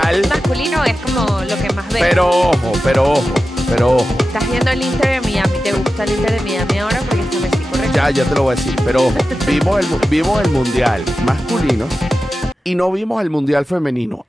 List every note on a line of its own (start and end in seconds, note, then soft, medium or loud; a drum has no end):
0.00 0.45 F3 medium
0.00 0.43 C4 medium
0.00 0.36 G#4 loud
0.00 kick loud
0.00 snare medium
0.00 closed hi-hat medium
0.00 ride medium
0.00 shekere medium
0.13 snare medium
0.13 closed hi-hat medium
0.13 shekere soft
0.23 0.30 C2 loud
0.23 0.28 F3 medium
0.23 snare medium
0.23 open hi-hat loud
0.23 shekere medium
0.34 0.40 F1 medium
0.34 0.39 F3 medium
0.34 snare medium
0.34 closed hi-hat medium
0.34 shekere soft
0.44 0.49 F3 medium
0.44 12.52 C4 medium
0.44 0.62 F4 loud
0.44 kick loud
0.44 closed hi-hat medium
0.44 ride medium
0.44 shekere medium
0.55 0.61 F1 medium
0.55 0.58 F#3 medium
0.55 closed hi-hat medium
0.55 shekere soft
0.65 0.77 F4 medium
0.65 open hi-hat loud
0.65 shekere medium
0.76 0.82 F1 medium
0.76 0.79 F3 medium
0.76 closed hi-hat medium
0.76 shekere soft
0.86 0.95 D#4 medium
0.86 kick loud
0.86 snare loud
0.86 closed hi-hat medium
0.86 ride medium
0.86 shekere medium
0.97 1.04 F3 medium
0.97 closed hi-hat medium
0.97 shekere soft
1.07 1.13 F1 medium
1.07 1.12 F3 medium
1.07 2.03 C4 loud
1.07 open hi-hat loud
1.07 shekere medium
1.17 1.24 F1 medium
1.17 1.24 F3 loud
1.17 closed hi-hat medium
1.17 shekere soft
1.27 kick loud
1.27 closed hi-hat medium
1.27 ride medium
1.27 shekere medium
1.38 1.45 F1 medium
1.38 1.41 F#3 medium
1.38 closed hi-hat medium
1.38 shekere soft
1.49 1.61 F3 medium
1.49 open hi-hat loud
1.49 shekere medium
1.59 1.65 D#1 medium
1.59 1.64 D#3 medium
1.59 closed hi-hat medium
1.59 shekere soft
1.69 1.76 F3 medium
1.69 kick loud
1.69 snare loud
1.69 closed hi-hat medium
1.69 ride medium
1.69 shekere soft
1.80 closed hi-hat medium
1.80 shekere soft
1.90 1.97 F1 loud
1.90 1.95 F3 medium
1.90 open hi-hat loud
1.90 shekere medium
2.01 2.07 F1 medium
2.01 2.08 F3 loud
2.01 closed hi-hat medium
2.01 shekere soft
2.11 2.16 F3 medium
2.11 2.29 G#4 loud
2.11 kick loud
2.11 closed hi-hat medium
2.11 ride medium
2.11 shekere medium
2.21 2.28 F1 medium
2.21 2.24 F#3 medium
2.21 closed hi-hat medium
2.21 shekere soft
2.32 2.44 F4 medium
2.32 open hi-hat loud
2.32 shekere medium
2.42 2.49 F1 medium
2.42 2.45 F3 medium
2.42 closed hi-hat medium
2.42 shekere soft
2.53 2.62 F#4 medium
2.53 kick loud
2.53 snare loud
2.53 closed hi-hat medium
2.53 ride medium
2.53 shekere medium
2.63 2.70 F3 medium
2.63 closed hi-hat medium
2.63 shekere soft
2.74 2.80 F1 loud
2.74 2.78 F3 medium
2.74 3.69 F4 loud
2.74 open hi-hat loud
2.74 shekere loud
2.84 2.90 F1 medium
2.84 2.91 F3 loud
2.84 closed hi-hat medium
2.84 shekere soft
2.94 2.99 D#3 medium
2.94 kick loud
2.94 closed hi-hat medium
2.94 ride medium
2.94 shekere medium
3.05 3.11 F1 medium
3.05 3.08 F#3 medium
3.05 snare soft
3.05 closed hi-hat medium
3.05 shekere soft
3.15 3.27 F3 medium
3.15 open hi-hat loud
3.15 shekere medium
3.26 3.32 D#1 medium
3.26 3.30 D#3 medium
3.26 closed hi-hat medium
3.26 shekere soft
3.36 3.43 F3 medium
3.36 kick loud
3.36 snare loud
3.36 closed hi-hat medium
3.36 ride medium
3.36 shekere soft
3.47 closed hi-hat medium
3.47 shekere soft
3.57 3.63 F1 loud
3.57 3.62 F3 medium
3.57 open hi-hat loud
3.57 shekere loud
3.67 3.74 F1 medium
3.67 3.74 F3 loud
3.67 closed hi-hat medium
3.67 shekere soft
3.78 3.82 F3 medium
3.78 3.96 A#4 loud
3.78 kick loud
3.78 closed hi-hat medium
3.78 ride medium
3.78 shekere medium
3.88 3.95 F1 medium
3.88 3.91 F#3 medium
3.88 closed hi-hat medium
3.88 shekere soft
3.99 4.11 F4 medium
3.99 open hi-hat loud
3.99 shekere loud
4.09 4.15 F1 medium
4.09 4.12 F3 medium
4.09 closed hi-hat medium
4.09 shekere soft
4.19 4.28 G#4 medium
4.19 kick loud
4.19 snare loud
4.19 closed hi-hat medium
4.19 ride medium
4.19 shekere medium
4.29 4.37 F3 medium
4.29 closed hi-hat medium
4.29 shekere soft
4.40 4.47 F1 medium
4.40 4.45 F3 medium
4.40 5.36 F4 loud
4.40 open hi-hat loud
4.40 shekere loud
4.51 4.57 F1 medium
4.51 4.58 F3 loud
4.51 closed hi-hat medium
4.51 shekere soft
4.61 4.66 D#3 medium
4.61 kick loud
4.61 closed hi-hat medium
4.61 ride medium
4.61 shekere medium
4.72 4.78 F1 medium
4.72 4.74 F#3 medium
4.72 closed hi-hat medium
4.72 shekere soft
4.82 4.94 F3 medium
4.82 open hi-hat loud
4.82 shekere loud
4.92 4.99 D#1 medium
4.92 4.97 D#3 medium
4.92 closed hi-hat medium
4.92 shekere soft
5.03 5.10 F3 medium
5.03 kick loud
5.03 snare loud
5.03 closed hi-hat medium
5.03 ride medium
5.03 shekere medium
5.13 closed hi-hat medium
5.13 shekere soft
5.23 5.30 F1 loud
5.23 5.28 F3 medium
5.23 open hi-hat loud
5.23 shekere loud
5.33 5.40 F1 medium
5.33 5.41 F3 loud
5.33 closed hi-hat soft
5.33 shekere soft
5.44 5.49 F3 medium
5.44 5.62 C5 loud
5.44 kick loud
5.44 closed hi-hat medium
5.44 ride medium
5.44 shekere medium
5.55 5.61 F1 medium
5.55 5.58 F#3 medium
5.55 closed hi-hat medium
5.55 shekere soft
5.65 5.77 F4 medium
5.65 open hi-hat loud
5.65 shekere loud
5.75 5.82 F1 medium
5.75 5.79 F3 medium
5.75 closed hi-hat soft
5.75 shekere soft
5.86 5.95 A#4 medium
5.86 kick loud
5.86 snare loud
5.86 closed hi-hat medium
5.86 ride medium
5.86 shekere medium
5.97 6.04 F3 medium
5.97 closed hi-hat medium
5.97 shekere soft
6.07 6.13 F1 medium
6.07 6.12 F3 medium
6.07 7.03 G#4 loud
6.07 open hi-hat loud
6.07 shekere loud
6.17 6.24 F1 medium
6.17 6.24 F3 loud
6.17 closed hi-hat medium
6.17 shekere soft
6.28 6.32 D#3 medium
6.28 kick loud
6.28 closed hi-hat medium
6.28 ride medium
6.28 shekere medium
6.38 6.45 F1 medium
6.38 6.41 F#3 medium
6.38 snare soft
6.38 closed hi-hat soft
6.38 shekere soft
6.49 6.53 F4 medium
6.49 open hi-hat loud
6.49 shekere loud
6.59 6.65 D#1 medium
6.59 6.64 F3 loud
6.59 closed hi-hat medium
6.59 shekere soft
6.69 6.76 F3 medium
6.69 kick loud
6.69 snare loud
6.69 closed hi-hat medium
6.69 ride medium
6.69 shekere soft
6.80 6.83 G#3 medium
6.80 closed hi-hat medium
6.80 shekere soft
6.90 6.97 F1 loud
6.90 6.95 F3 loud
6.90 open hi-hat loud
6.90 zap medium
6.90 shekere loud
7.01 7.07 F1 medium
7.01 7.04 F3 medium
7.01 closed hi-hat soft
7.01 shekere soft
7.11 7.16 F3 medium
7.11 7.29 F4 loud
7.11 kick loud
7.11 closed hi-hat medium
7.11 ride medium
7.11 shekere medium
7.21 7.28 F1 medium
7.21 7.24 F#3 medium
7.21 closed hi-hat soft
7.21 shekere soft
7.32 7.44 F4 medium
7.32 open hi-hat loud
7.32 shekere medium
7.42 7.49 F1 medium
7.42 7.45 F3 medium
7.42 closed hi-hat medium
7.42 shekere soft
7.53 7.57 D#3 medium
7.53 7.62 D#4 medium
7.53 kick loud
7.53 snare loud
7.53 closed hi-hat medium
7.53 ride medium
7.53 shekere medium
7.63 7.70 F3 medium
7.63 closed hi-hat medium
7.63 shekere soft
7.74 7.80 F1 loud
7.74 7.78 F3 medium
7.74 8.69 C4 loud
7.74 open hi-hat loud
7.74 shekere medium
7.83 7.90 F1 medium
7.83 7.91 F3 loud
7.83 closed hi-hat medium
7.83 shekere soft
7.94 7.99 D#3 medium
7.94 kick loud
7.94 closed hi-hat medium
7.94 ride medium
7.94 shekere medium
8.05 8.11 F1 medium
8.05 8.08 F#3 medium
8.05 closed hi-hat medium
8.05 shekere soft
8.15 8.27 F3 medium
8.15 open hi-hat loud
8.15 shekere medium
8.26 8.32 D#1 medium
8.26 8.30 D#3 medium
8.26 closed hi-hat medium
8.26 shekere soft
8.36 8.43 F3 medium
8.36 kick loud
8.36 snare loud
8.36 closed hi-hat medium
8.36 ride medium
8.36 shekere medium
8.46 closed hi-hat medium
8.46 shekere soft
8.57 8.63 F1 loud
8.57 8.62 F3 medium
8.57 open hi-hat loud
8.57 shekere medium
8.67 8.74 F1 medium
8.67 8.74 F3 loud
8.67 closed hi-hat soft
8.67 shekere soft
8.77 8.82 F3 medium
8.77 8.96 G#4 loud
8.77 kick loud
8.77 closed hi-hat medium
8.77 ride medium
8.77 shekere soft
8.88 8.95 F1 medium
8.88 8.91 F#3 medium
8.88 closed hi-hat medium
8.88 shekere soft
8.98 9.11 F4 medium
8.98 open hi-hat loud
8.98 shekere medium
9.09 9.15 F1 medium
9.09 9.12 F3 medium
9.09 closed hi-hat medium
9.09 shekere soft
9.19 9.24 D#3 medium
9.19 9.28 F#4 medium
9.19 kick loud
9.19 snare loud
9.19 closed hi-hat medium
9.19 ride medium
9.19 shekere soft
9.30 9.37 F3 medium
9.30 closed hi-hat medium
9.30 shekere soft
9.40 9.47 F1 loud
9.40 9.45 F3 medium
9.40 10.36 F4 loud
9.40 open hi-hat loud
9.40 shekere medium
9.51 9.57 F1 medium
9.51 9.58 F3 loud
9.51 closed hi-hat medium
9.51 shekere soft
9.61 kick loud
9.61 closed hi-hat medium
9.61 ride medium
9.61 shekere soft
9.72 9.78 F1 medium
9.72 9.74 F#3 medium
9.72 snare soft
9.72 closed hi-hat medium
9.72 shekere soft
9.82 9.94 F3 medium
9.82 open hi-hat loud
9.82 shekere medium
9.92 9.99 D#1 medium
9.92 9.97 D#3 medium
9.92 closed hi-hat medium
9.92 shekere soft
10.03 10.10 F3 medium
10.03 kick loud
10.03 snare loud
10.03 closed hi-hat medium
10.03 ride medium
10.03 shekere soft
10.13 closed hi-hat medium
10.13 shekere soft
10.23 10.30 F1 loud
10.23 10.28 F3 medium
10.23 open hi-hat loud
10.23 shekere medium
10.34 10.40 F1 medium
10.34 10.41 F3 loud
10.34 closed hi-hat medium
10.34 shekere soft
10.44 10.49 F3 medium
10.44 10.62 A#4 loud
10.44 kick loud
10.44 closed hi-hat medium
10.44 ride medium
10.44 shekere medium
10.54 10.61 F1 medium
10.54 10.58 F#3 medium
10.54 closed hi-hat medium
10.54 shekere soft
10.65 10.77 F4 medium
10.65 open hi-hat loud
10.65 shekere medium
10.75 10.82 F1 medium
10.75 10.79 F3 medium
10.75 closed hi-hat medium
10.75 shekere soft
10.86 10.91 D#3 medium
10.86 10.95 G#4 medium
10.86 kick loud
10.86 snare loud
10.86 closed hi-hat medium
10.86 ride medium
10.86 shekere medium
10.97 11.04 F3 medium
10.97 closed hi-hat medium
10.97 shekere soft
11.07 11.13 F1 medium
11.07 11.12 F3 medium
11.07 12.03 F4 loud
11.07 open hi-hat loud
11.07 shekere loud
11.17 11.24 F1 medium
11.17 11.24 F3 loud
11.17 closed hi-hat medium
11.17 shekere soft
11.27 11.32 D#3 medium
11.27 kick loud
11.27 closed hi-hat medium
11.27 ride medium
11.27 shekere medium
11.38 11.45 F1 medium
11.38 11.41 F#3 medium
11.38 closed hi-hat medium
11.38 shekere soft
11.49 11.61 F3 medium
11.49 open hi-hat loud
11.49 shekere medium
11.59 11.65 D#1 medium
11.59 11.64 D#3 medium
11.59 closed hi-hat medium
11.59 shekere soft
11.69 11.76 F3 medium
11.69 kick loud
11.69 snare loud
11.69 closed hi-hat medium
11.69 ride medium
11.69 shekere soft
11.79 closed hi-hat medium
11.79 shekere soft
11.90 11.97 F1 loud
11.90 11.95 F3 medium
11.90 open hi-hat loud
11.90 shekere medium
12.01 12.07 F1 medium
12.01 12.08 F3 loud
12.01 closed hi-hat medium
12.01 shekere soft
12.11 12.16 F3 medium
12.11 12.29 C5 loud
12.11 kick loud
12.11 closed hi-hat medium
12.11 ride medium
12.11 shekere medium
12.21 12.28 F1 medium
12.21 12.24 F#3 medium
12.21 closed hi-hat medium
12.21 shekere soft
12.32 12.44 F4 medium
12.32 open hi-hat loud
12.32 shekere loud
12.42 12.49 F1 medium
12.42 12.45 F3 medium
12.42 closed hi-hat medium
12.42 shekere soft